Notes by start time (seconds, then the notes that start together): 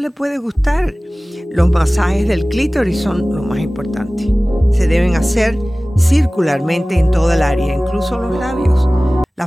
0.55 F1 F3 D#4 G#4 C6
1.58 C2
2.90 G#3 C4 C#4
2.96 F4
3.26 A#1 G#3 A#3
4.28 F1
4.46 G#3 C4 C#4 F4
4.61 A#1
5.14 G#3 C4 C#4 F4
5.95 D#2 F#3 F#4 C#5
6.96 A#1
8.29 F#3 B3 D4
8.35 E4
8.65 C2 C3 B3 D4 E4 F#4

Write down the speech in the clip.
le puede gustar. Los masajes del clítoris son lo más importante. Se deben hacer circularmente en toda el área, incluso los labios. La